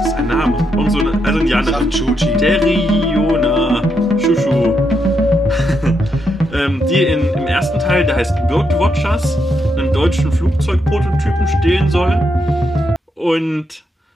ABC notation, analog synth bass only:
X:1
M:4/4
L:1/16
Q:1/4=111
K:Emix
V:1 name="Analog synth bass" clef=bass
E D E B, E, G, G, E G, G, E G, E D E B, | E, G, G, E G, G, E G, E D E B, E, G, G, E | C, C, A, C, A, =G, A, E, A,, C, C, E, A,, C, G, E, | [K:Dm] D,, G,, F,, D, F,, F,, D, F,, D, C, D, A,, D,, G,, F,, D, |
F,, F,, D, F,, D, C, D, A,, D,, G,, F,, D, F,, F,, D, F,, | D, C, D, A,, D,, G,, F,, D, F,, F,, D, F,, D, C, D, A,, |]